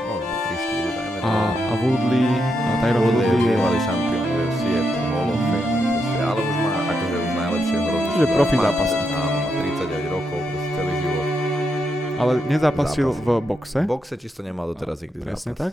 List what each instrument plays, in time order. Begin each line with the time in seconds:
Already playing: viola D4, violin C5
0.05 violin A#5
0.22 viola F4, violin D5 A5
0.55 viola E4, violin G5
0.89 viola D4, violin F5
1.22 cello F2, viola F4, violin C5 A5
1.55 cello G2, viola E4, violin E5 G5
1.89 cello A2, viola D4, violin F5
2.22 cello C3, viola C4, violin A5
2.29 violin A#5
2.36 violin A5
2.56 cello D3, viola A#3
2.90 cello C3, viola A3
3.23 cello G2, viola A#3, violin G5 A#5
3.39 violin C6
3.56 cello A2, viola C4, violin E5 A#5
3.73 violin A5
3.89 cello A#2, viola D4, violin D5 G5
4.06 violin F5
4.24 cello C3, viola E4, violin C5 E5
4.42 violin A#4
4.59 cello A#2, viola D4, violin D5
4.77 violin E5
4.93 cello D3, viola A#3, violin F5
5.12 violin G5
5.29 cello A2, viola D4, violin F5
5.64 cello A#2
5.82 viola C4
6.01 cello C3, viola D4
6.19 viola E4
6.36 cello D3, viola F4, violin D5 A5
6.55 viola E4
6.74 cello E3, viola D4, violin G5
6.93 viola C4
7.11 cello F3, viola A#3, violin F5
7.31 viola C4
7.49 cello A3, viola C#4, violin E5
7.69 viola D4
7.88 cello G3, viola E4
8.08 viola F4
8.27 cello F3, viola E4
8.47 viola D4
8.67 cello E3, viola C#4
9.08 cello D3
9.28 viola D4
9.49 cello C#3, viola E4
9.70 viola F4
9.92 cello D3, viola F#4, violin D5 F#5